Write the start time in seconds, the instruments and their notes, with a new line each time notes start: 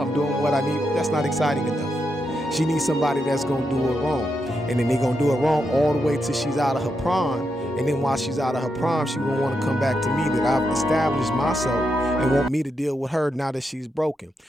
Already playing: felt piano F#3 G#3 C#4 A#4, viola section C#4
0.07 cello section G#2, felt piano G#2, viola section G#4, violin section B4 G#5
0.46 felt piano B3
0.82 viola section B3, felt piano D#4 A#4, violin section A#4
1.18 felt piano D#3, violin section G#4 F#5
1.55 felt piano D#4 B4, violin section B4 G#5
1.92 felt piano B3
2.28 felt piano D#2, cello section D#2, viola section C#4 F#4, violin section A#4 A#5
2.64 felt piano C#4
3.00 felt piano F#4 A#4, violin section G#4
3.38 felt piano A#2, violin section F#4 C#5
3.76 felt piano F#4 A#4, violin section D#5
4.13 felt piano C#4
4.49 felt piano A#1, cello section A#2, viola section A#3 F4, violin section F4 F5
4.87 violin section D#4, felt piano D5
5.25 violin section D4, felt piano F4 A#4
5.63 felt piano F2, violin section D#5
6.02 felt piano F4 A#4, violin section F4 D5
6.41 felt piano D4, violin section G#4
6.80 felt piano A#1, viola section C#4 F#4, violin section A#4 C#5
7.20 felt piano C#4
7.61 cello section F#2, felt piano F#4 G#4
8.00 cello section G#2, felt piano A#2
8.38 cello section A#2, felt piano F#4 G#4, oboe A#4
8.77 cello section B2, felt piano C#4
9.15 double bass section G#1, felt piano G#2, cello section G#2, french horn section B3 D#4, viola section B3, clarinet D#4, violin section D#4 G#5, oboe B4, flute section A#5
9.34 felt piano G#4
9.54 felt piano A#3, viola section B3
9.74 felt piano D#4
9.92 viola section G#3, violin section G#4 B5, felt piano G#4
10.13 felt piano A#3
10.31 viola section B3, felt piano D#4
10.50 felt piano G#4
10.68 felt piano A#3, violin section F4, oboe C#5
10.87 felt piano D#4
11.06 felt piano G#4
11.24 felt piano A#3
11.40 double bass section B1, felt piano B1, french horn section B2 F#4, cello section B2, viola section B3, clarinet D#4, violin section D#4 B5, oboe D#5, flute section B5
11.62 felt piano F#4
11.79 felt piano B3, violin section G#5
11.98 felt piano D#4
12.15 viola section C#4, violin section D#4 F#5, clarinet D#4, felt piano F#4, oboe F#5, flute section B5
12.35 felt piano B3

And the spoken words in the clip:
I'm doing what I need. That's not exciting enough. She needs somebody that's gonna do her wrong, and then they gonna do her wrong all the way till she's out of her prime. And then while she's out of her prime, she gonna want to come back to me that I've established myself and want me to deal with her now that she's broken.